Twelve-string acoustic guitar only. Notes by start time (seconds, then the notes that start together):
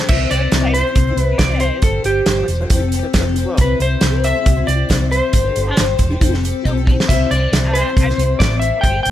Already playing: G4 A4
0.10 C3 E3 G3 C4 E4 C5
0.31 G3 C4 E4 C5
0.53 C3 E3 G3 C4 E4 C5
0.75 G3 C4 E4 C5
0.87 G3 C4 E4 C5
1.07 G3 C4 E4 C5
1.18 G3 C4 E4 C5
1.41 C3 E3 G3 C4 E4 C5
1.52 G3 C4 E4 C5
1.61 G3 C4 E4 C5
1.83 G3 D4 G4 C5
2.06 G3 D4 G4 C5
2.28 G3 D4 G4 C5
2.49 G3 D4 G4 C5
2.61 D4 G4 C5
2.71 F3 G3 C4 G4 A4
2.82 C4 G4 A4
2.92 G3 C4 G4 A4
3.14 F3 G3 C4 G4 A4
3.24 C4 G4 A4
3.37 G3 C4 G4 A4
3.58 C3 E3 G3 C4 E4 C5
3.81 G3 C4 E4 C5
4.03 C3 E3 G3 C4 E4 C5
4.24 G3 C4 E4 C5
4.35 G3 C4 E4 C5
4.55 G3 C4 E4 C5
4.67 G3 C4 E4 C5
4.89 C3 E3 G3 C4 E4 C5
4.99 G3 C4 E4 C5
5.11 G3 C4 E4 C5
5.33 G3 D4 G4 C5
5.56 G3 D4 G4 C5
5.76 G3 D4 G4 C5
5.98 G3 D4 G4 C5
6.10 D4 G4 C5
6.21 F3 G3 C4 G4 A4
6.32 C4 G4 A4
6.43 G3 C4 G4 A4
6.66 F3 G3 C4 G4 A4
6.77 C4 G4 A4
6.88 G3 C4 G4 A4
7.10 C3 E3 G3 C4 E4 C5
7.33 G3 C4 E4 C5
7.54 C3 E3 G3 C4 E4 C5
7.76 G3 C4 E4 C5
7.87 G3 C4 E4 C5
8.08 G3 C4 E4 C5
8.19 G3 C4 E4 C5
8.40 C3 E3 G3 C4 E4 C5
8.52 G3 C4 E4 C5
8.61 G3 C4 E4 C5
8.84 G3 D4 G4 C5
9.06 G3